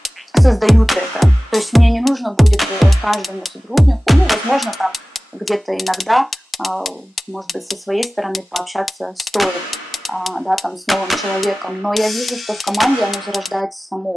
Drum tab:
CC |------------------------------------------------|------------------------------------------------|------------------------------------------------|------------------------------------------------|
HH |x--------x--------x-----x--------x--------o-----|x--------x--------x-x-x-x--------x-----x--x-----|x--------x--------x-----x--------x--x-----x-----|x--------x--------x-x-x-x--------x-----x--x-----|
CP |------------------------x-----------------------|------------------------x-----------------------|------------------x-----x-----------------------|------------------------------------------------|
BD |---------o--------o--------------o--------------|o-----------------o-----------o-----------------|---------o--------o-----------------------------|------------------------------------------------|

CC |------------------------------------------------|------------------------------------------------|------------------------------------------------|x-----------------------------------------------|
HH |x--------x--------x-----x--------x--------x-----|x--------x--------x-x-x-x--------x-----x--x-----|x--------x--------x-----x--------x--------------|x--------x--------x-x-x-x--------x-----x--x-----|
CP |------------------------------------------------|------------------------x-----------------------|------------------x-----x-----------------------|------------------------x-----------------------|
BD |------------------------------------------------|------------------------------------------------|------------------------------------------------|------------------------------------------------|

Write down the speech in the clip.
создают это. То есть мне не нужно будет э, каждому сотруднику, ну, возможно, там где-то иногда, а, может быть, со своей стороны пообщаться стоит, а, да, там, с новым человеком, но я вижу, что в команде оно зарождается само